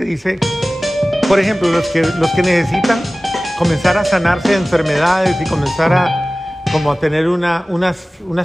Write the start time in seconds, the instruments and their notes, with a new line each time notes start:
0.42 808-style bass G1, nylon-string guitar A#4, closed hi-hat
0.62 808-style bass G1, nylon-string guitar C5, closed hi-hat
0.82 nylon-string guitar D5, closed hi-hat
1.03 808-style bass G1
1.13 nylon-string guitar D#5
1.23 nylon-string guitar D#5, snare, clap, closed hi-hat
1.43 808-style bass G1, closed hi-hat
1.53 nylon-string guitar D5
1.63 nylon-string guitar D5, closed hi-hat
1.73 808-style bass D2, cross-stick
1.84 closed hi-hat
2.03 808-style bass G1, nylon-string guitar F5, closed hi-hat
2.23 nylon-string guitar G5, closed hi-hat
2.33 808-style bass G1
2.43 nylon-string guitar G#5, closed hi-hat
2.64 808-style bass G1
2.74 nylon-string guitar G5
2.84 nylon-string guitar F5, snare, clap, closed hi-hat
3.04 808-style bass G1, closed hi-hat
3.14 nylon-string guitar G#5
3.24 nylon-string guitar G5, closed hi-hat
3.34 cross-stick
3.44 808-style bass G#1, nylon-string guitar G#5, closed hi-hat
3.64 808-style bass C2, nylon-string guitar C5, closed hi-hat
3.84 808-style bass C2, nylon-string guitar D5, closed hi-hat
4.05 nylon-string guitar D#5, closed hi-hat
4.25 808-style bass C2
4.34 nylon-string guitar F5
4.45 nylon-string guitar F5, snare, clap, closed hi-hat
4.65 808-style bass C2, closed hi-hat
4.75 nylon-string guitar D#5
4.85 nylon-string guitar D#5, closed hi-hat
4.95 cross-stick
5.06 closed hi-hat
5.25 808-style bass C2, nylon-string guitar G5, closed hi-hat
5.45 808-style bass C2, nylon-string guitar G#5, closed hi-hat
5.56 808-style bass C2
5.66 nylon-string guitar A#5, closed hi-hat
5.86 808-style bass C3
5.96 nylon-string guitar G#5
6.06 nylon-string guitar G5
6.66 808-style bass G1, nylon-string guitar G5, crash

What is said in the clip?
dice, por ejemplo, los que, los que necesitan comenzar a sanarse de enfermedades y comenzar a, como a tener una, una, una